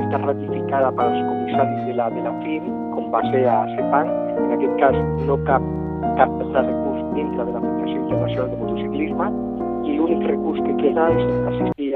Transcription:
Already playing: G#2 G#5
0.47 F3 G#4
1.00 B3 G#4 F#5
1.52 A#2 F5
2.10 F3 D#4
2.67 A#3 D#4
3.22 A#2 F#5
3.51 F5
3.78 F3 D4 D#5
4.07 D5
4.36 A#3 D4 A#4
4.64 B4
4.86 D#2 B4
4.93 A#4
5.50 F#3 D#4
6.03 A#3 D#4 F5
6.57 A#3 D#4 D#5
7.12 F#3 D#4
7.62 A#3 D#4
8.09 A#1 D5
8.62 G#3 F4
9.10 B3 F4
9.60 B3 F4
10.09 G#3 F4
10.57 B3 F4
11.06 B1 B4
11.60 F#3 D#4

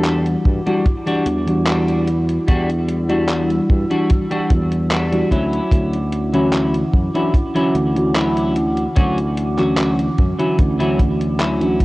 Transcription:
Already playing: E2 E3 G3 D4 E4 F#4 A4 F#5 D6
0.04 clap, closed hi-hat
0.26 closed hi-hat
0.45 G2, kick
0.66 E3 G3 D4 F#4, closed hi-hat
0.86 kick, closed hi-hat
1.06 E3 G3 D4 F#4, closed hi-hat
1.26 E2, closed hi-hat
1.46 E3 G3 D4 F#4, muted clean electric guitar stroke, closed hi-hat
1.67 G3 D4 F#4, clap, closed hi-hat
1.88 closed hi-hat
2.07 closed hi-hat
2.29 closed hi-hat
2.47 E2 G3 D4 F#4 E6, kick, closed hi-hat
2.69 closed hi-hat
2.88 muted clean electric guitar stroke, closed hi-hat
3.09 E3 G3 D4 F#4, closed hi-hat
3.29 clap, closed hi-hat
3.50 closed hi-hat
3.70 G2, kick
3.90 E3 G3 D4 F#4, closed hi-hat
4.10 kick, closed hi-hat
4.31 E3 G3 D4 F#4, closed hi-hat
4.50 E2, kick, closed hi-hat
4.71 muted clean electric guitar stroke, closed hi-hat
4.91 G3 D4 F#4, clap, closed hi-hat
5.12 E3 G3 D4 F#4, closed hi-hat
5.31 D2 F#3 C#4 E4 F#5 D6, kick, closed hi-hat
5.53 closed hi-hat
5.71 D2, kick, closed hi-hat
5.93 closed hi-hat
6.12 muted clean electric guitar stroke, closed hi-hat
6.34 D3 E3 F#3 C#4 E4 F#4, closed hi-hat
6.53 clap, closed hi-hat
6.75 closed hi-hat
6.94 F#2, kick
7.14 E3 F#3 C#4 D4 E4 F#4, closed hi-hat
7.34 kick, closed hi-hat
7.55 D3 E3 F#3 C#4 E4 F#4, closed hi-hat
7.75 D2, closed hi-hat
7.95 D3 E3 C#4 F#4, muted clean electric guitar stroke, closed hi-hat
8.15 F#3 C#4 E4, clap, closed hi-hat
8.37 closed hi-hat
8.56 closed hi-hat
8.77 closed hi-hat
8.96 D2 F#3 C#4 F#4, kick, closed hi-hat
9.18 closed hi-hat
9.37 muted clean electric guitar stroke, closed hi-hat
9.58 D3 E3 F#3 C#4 F#4, clap, closed hi-hat
9.78 clap, closed hi-hat
9.99 closed hi-hat
10.18 F#2, kick, closed hi-hat
10.39 D3 E3 F#3 C#4 E4 F#4, closed hi-hat
10.59 D2, kick, closed hi-hat
10.79 D3 E3 F#3 C#4 E4 F#4, closed hi-hat
10.99 kick, closed hi-hat
11.20 muted clean electric guitar stroke, closed hi-hat
11.39 F#3 C#4 E4, clap, closed hi-hat
11.60 E3 C#4 D4 F#4, closed hi-hat
11.80 kick, closed hi-hat

